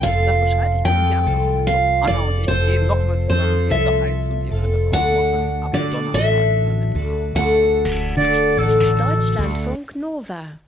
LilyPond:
<<
  \new Staff \with { instrumentName = "Steel-string acoustic guitar" } { \time 6/8 \key f \lydian \tempo 4. = 49 f''4 g''4 f''8 d''8 | c''4 c''8 e''4 r8 | fis''4 d''8 e''4. | fis''2 r4 | }
  \new Staff \with { instrumentName = "Clarinet" } { \time 6/8 \key f \lydian r2. | r2. | r2. | r4 d''8 a'4. | }
  \new Staff \with { instrumentName = "Twelve-string acoustic guitar" } { \time 6/8 \key f \lydian <f c' f' a'>4 <f c' f' a'>8 <f c' f' a'>4 <c' f' a'>8 | <f c' f' a'>4 <f c' f' a'>8 <f c' f' a'>4 <c' f' a'>8 | <d a d' fis' a'>4 <a d' fis' a'>8 <d a d' fis' a'>4 <d' fis' a'>8 | <d a d' fis' a'>4 <a d' fis' a'>8 <d a d' fis' a'>4 <d' fis' a'>8 | }
  \new Staff \with { instrumentName = "Fretless electric bass" } { \clef bass \time 6/8 \key f \lydian f,,4 f,8 c,4 f,,8 | f,,4 f,8 c,4 f,,8 | d,4 d8 a,,4 d,8 | d,4 d8 a,,4 d,8 | }
>>